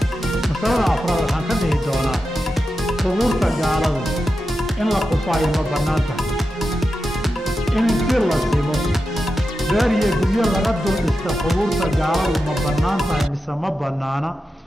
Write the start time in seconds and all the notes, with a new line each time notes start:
Already playing: F3 A#4
0.02 C5 F5, kick, closed hi-hat, ride
0.12 F#4, closed hi-hat, high woodblock
0.23 F1 C4 F4 A#4, open hi-hat, ride
0.33 F1 C4 F4, closed hi-hat
0.44 F4, kick, clap, closed hi-hat
0.55 F4 C5, closed hi-hat, high woodblock
0.65 F1 F4, open hi-hat, ride
0.76 F1 F4 G#4, closed hi-hat
0.87 A#4 F5, kick, closed hi-hat, ride
0.97 C5, closed hi-hat, high woodblock
1.08 F1 D#4 G#4, open hi-hat, ride
1.19 F1 D#4 F#5, closed hi-hat
1.29 F5, kick, clap, closed hi-hat, ride, high woodblock
1.40 F#4, closed hi-hat
1.50 F1 F4, open hi-hat, ride
1.61 F1 F4, closed hi-hat
1.72 F4 A#4, kick, closed hi-hat, ride, high woodblock
1.82 C4 F4, open hi-hat
1.93 G#1 F4 G#4, open hi-hat, ride
2.04 G#1 G#4, closed hi-hat
2.14 F5, kick, clap, closed hi-hat, ride, high woodblock
2.25 C5, closed hi-hat
2.36 F#1 D#4, open hi-hat, ride
2.46 F#1 F#5, closed hi-hat, high woodblock
2.57 A#4 F5, kick, clap, closed hi-hat, ride
2.68 F#4, closed hi-hat
2.78 F1 F4 G#4, open hi-hat, ride
2.89 F1 C5, closed hi-hat, high woodblock
2.99 kick, clap, closed hi-hat
3.10 F4, closed hi-hat
3.21 F1 F4, open hi-hat, ride
3.31 F1 F4, closed hi-hat, high woodblock
3.42 F3 F4 A#4, kick, closed hi-hat, crash, ride, high woodblock
3.53 F4, closed hi-hat
3.63 F1 C4 F4 G#4, open hi-hat, ride
3.74 F1 C4 G#4, closed hi-hat
3.85 F5, kick, clap, closed hi-hat, high woodblock
3.95 C5, closed hi-hat
4.06 F1 D#4 F4, open hi-hat, ride
4.16 F1 F4 F#5, closed hi-hat
4.27 G#4, kick, closed hi-hat, ride, high woodblock
4.38 F4 F#4, closed hi-hat
4.48 F1 F4, open hi-hat, ride
4.59 F1 F4, closed hi-hat, high woodblock
4.70 F4, kick, clap, closed hi-hat, ride
4.80 F4, closed hi-hat
4.91 F1 F4, open hi-hat, ride
5.02 F1 G#4, closed hi-hat, high woodblock
5.12 C5 F5, kick, closed hi-hat, ride
5.23 C5, closed hi-hat
5.33 G#1 G#3 D#4 A#4, open hi-hat, ride
5.44 G#1 F#5, closed hi-hat, high woodblock
5.55 G#4, kick, clap, closed hi-hat
5.65 F#4 C5, closed hi-hat
5.76 F#1 F4, open hi-hat, ride, high woodblock
5.87 F#1 F4, closed hi-hat
5.97 F4 A#4, kick, closed hi-hat, ride
6.08 F4, closed hi-hat
6.19 F1 F4 G#4, open hi-hat, ride, high woodblock
6.29 F1 G#4, closed hi-hat
6.40 F5, kick, clap, closed hi-hat
6.50 C5, closed hi-hat
6.61 F1 D#4, open hi-hat, ride, high woodblock
6.72 F1 F#5, closed hi-hat
6.82 D#4 G#4 A#4, kick, closed hi-hat, ride
6.93 F#4, closed hi-hat, high woodblock
7.04 F1 C4 F4 G#4, open hi-hat, ride
7.14 F1 C4 F4, closed hi-hat
7.25 F4, kick, clap, closed hi-hat, ride
7.36 F4 C5, closed hi-hat, high woodblock
7.46 F1 F4, open hi-hat, ride
7.57 F1 F4 G#4, closed hi-hat
7.67 G#4 F5, kick, closed hi-hat, ride
7.78 C5, closed hi-hat, high woodblock
7.89 F1 D#4 F4, open hi-hat, ride
7.99 F1 D#4 F#5, closed hi-hat
8.10 G#4, kick, clap, closed hi-hat, high woodblock
8.21 F#4, closed hi-hat
8.31 F1 F4, open hi-hat, ride
8.42 F1 F4, closed hi-hat
8.53 F4 G#4, kick, closed hi-hat, ride, high woodblock
8.63 C4 F4, closed hi-hat
8.74 G#1 F4, open hi-hat, ride
8.85 G#1 G#4, closed hi-hat
8.95 F5, kick, clap, closed hi-hat, ride, high woodblock
9.06 G#4 C5, closed hi-hat
9.16 F#1 D#4, open hi-hat, ride
9.27 F#1 F#5, closed hi-hat, high woodblock
9.38 G#4 C5, kick, clap, closed hi-hat, ride
9.48 F#4, closed hi-hat
9.59 F1 F#4 C5, open hi-hat, ride
9.70 F1 F4, closed hi-hat, high woodblock
9.80 F4, kick, clap, closed hi-hat
9.91 F5, closed hi-hat
10.02 F1 F4, open hi-hat, ride
10.12 F1 F#4, closed hi-hat, high woodblock
10.23 F4 A#4, kick, closed hi-hat, ride, high woodblock
10.33 F4, closed hi-hat
10.44 F1 C4 F4 G#4, open hi-hat, ride
10.55 F1 C4 G#4, closed hi-hat
10.65 F5, kick, clap, closed hi-hat, high woodblock
10.76 C5, closed hi-hat
10.87 F1 D#4 F4, open hi-hat, ride
10.97 F1 F4 F#5, closed hi-hat
11.08 F4 G#4, kick, closed hi-hat, ride, high woodblock
11.18 F4 F#4, closed hi-hat
11.29 F1 F4, open hi-hat, ride
11.40 F1 F4, closed hi-hat, high woodblock
11.50 F4, kick, clap, closed hi-hat, ride
11.61 F4, closed hi-hat
11.72 F1 F4, open hi-hat, ride
11.82 F1 G#4, high woodblock
11.93 C5 F5, kick, closed hi-hat, ride
12.04 C5, closed hi-hat
12.14 G#1 G#3 D#4 A#4, open hi-hat, ride
12.25 G#1 F#5, closed hi-hat, high woodblock
12.36 F4, kick, clap, closed hi-hat
12.46 F#4 C5, closed hi-hat
12.57 F#1 F4, open hi-hat, ride, high woodblock
12.67 F#1 F4, closed hi-hat
12.78 F4 A#4, kick, closed hi-hat, ride
12.89 F4, closed hi-hat
12.99 F1 F4 G#4, open hi-hat, ride, high woodblock
13.10 F1 G#4, closed hi-hat
13.21 F5, kick, clap, closed hi-hat, ride